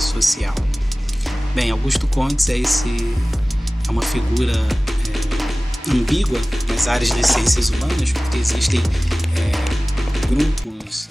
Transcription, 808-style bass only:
0.00 0.22 E1 loud
0.40 1.25 E1 loud
1.26 1.94 G1 medium
1.95 2.46 F1 loud
2.47 3.15 F1 medium
3.16 3.93 A1 medium
3.95 4.21 F1 loud
4.20 4.53 C2 medium
4.54 4.70 C2 medium
4.71 5.73 E1 loud
5.91 6.77 E1 loud
6.78 7.46 G1 medium
7.47 7.98 C2 loud
7.98 8.67 C2 medium
8.68 9.45 E2 medium
9.46 9.53 C2 medium
9.54 9.70 C2 medium
9.71 10.22 G1 medium
10.23 10.64 E1 loud

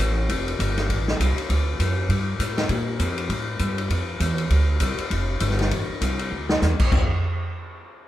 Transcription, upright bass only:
0.00 0.28 A1 loud
0.29 0.58 F1 loud
0.59 0.88 G1 loud
0.89 1.18 A1 loud
1.20 1.36 C2 loud
1.38 muted upright bass stroke soft
1.49 1.79 D2 medium
1.79 2.08 F#2 loud
2.09 2.39 G2 medium
2.39 2.68 A2 loud
2.69 2.99 A#2 medium
2.99 3.28 F2 loud
3.29 3.59 A2 medium
3.60 3.89 G2 loud
3.90 4.19 F2 medium
4.20 4.49 E2 loud
4.50 4.80 D2 medium
4.80 4.97 C2 loud
4.98 muted upright bass stroke soft
5.10 5.40 F1 medium
5.41 5.70 G1 loud
5.71 5.88 A1 medium
5.89 muted upright bass stroke soft
6.01 6.30 C2 loud
6.31 6.60 D2 medium
6.62 6.78 E2 loud
6.92 7.08 D2 loud

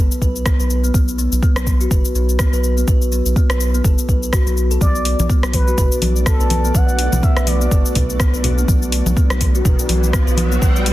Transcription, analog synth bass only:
0.22 0.55 B1 medium
0.60 0.91 B1 medium
0.94 1.28 B1 medium
1.32 1.40 B1 loud
1.56 1.87 B1 medium
1.91 2.02 F#1 medium
2.15 2.49 B1 loud
2.53 2.84 B1 medium
2.88 3.21 B1 loud
3.25 3.34 B1 loud
3.50 3.81 B1 medium
3.84 3.95 F#1 medium
4.09 4.42 B1 loud
4.46 4.78 B1 medium
4.81 5.15 B1 loud
5.19 5.27 B1 loud
5.43 5.75 B1 medium
5.78 5.89 F#1 medium
6.02 6.36 B1 loud
6.40 6.71 B1 medium
6.75 7.08 B1 loud
7.13 7.21 B1 loud
7.37 7.68 B1 medium
7.71 7.83 F#1 medium
7.96 8.29 B1 loud
8.33 8.65 B1 medium
8.68 9.02 B1 loud
9.06 9.14 B1 loud
9.30 9.62 B1 medium
9.65 9.76 F#1 medium
9.89 10.23 B1 loud
10.27 10.58 B1 medium
10.62 10.93 B1 loud

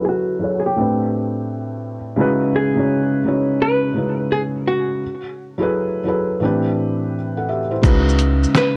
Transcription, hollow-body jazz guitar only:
0.05 0.59 F#4 medium
0.05 0.08 G#4 medium
0.60 0.66 G#4 medium
0.66 1.80 G4 medium
2.56 3.57 G#4 medium
3.62 4.34 B4 medium
4.32 4.41 G#4 medium
4.68 5.69 F#4 medium
8.57 8.76 B4 medium

